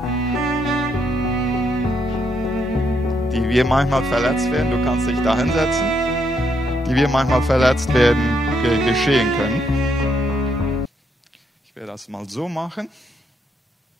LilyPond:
<<
  \new Staff \with { instrumentName = "Cello" } { \time 6/8 \key fis \minor \tempo 4. = 66 b8 d'8 d'8 b4. | a2~ a8 r8 | r8 cis'8 b8 b4. | e'2 r4 |
d'8 cis'8 d'4 e'8 fis'8 | eis'8 cis'8 cis'8 gis4 r8 | }
  \new Staff \with { instrumentName = "Grand piano" } { \clef bass \time 6/8 \key fis \minor b,8 fis8 b,8 fis8 b,8 fis8 | fis8 fis8 fis8 fis8 fis8 fis8 | fis8 fis8 fis8 fis8 fis8 fis8 | e8 b8 e8 b8 <e e''>8 <b gis''>8 |
d8 a8 d8 a8 d8 a8 | cis8 cis8 cis8 cis8 cis8 cis8 | }
  \new Staff \with { instrumentName = "FM bass" } { \clef bass \time 6/8 \key fis \minor b,,4. fis,,4. | fis,,4. cis,4. | fis,,4. a,,4. | e,,4. b,,4. |
d,4 d,4. b,,8 | cis,4 cis,4. eis,,8 | }
>>